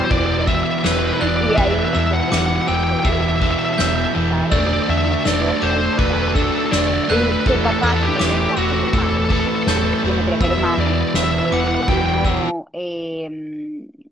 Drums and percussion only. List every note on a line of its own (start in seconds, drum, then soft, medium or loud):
0.11 kick loud
0.11 crash medium
0.48 kick medium
0.84 snare loud
0.84 crash medium
1.58 kick loud
1.58 crash medium
2.31 snare loud
2.31 crash medium
3.05 kick loud
3.05 crash medium
3.42 kick medium
3.78 snare loud
3.78 crash medium
4.52 kick loud
4.52 crash medium
5.25 snare loud
5.25 crash medium
5.99 kick loud
5.99 crash medium
6.36 kick medium
6.72 snare loud
6.72 crash medium
7.46 kick loud
7.46 crash medium
8.20 snare loud
8.20 crash medium
8.93 kick loud
8.93 crash medium
9.30 kick medium
9.67 snare loud
9.67 crash medium
10.40 kick loud
10.40 crash medium
11.14 snare loud
11.14 crash medium
11.88 kick loud
11.88 crash medium
12.25 kick medium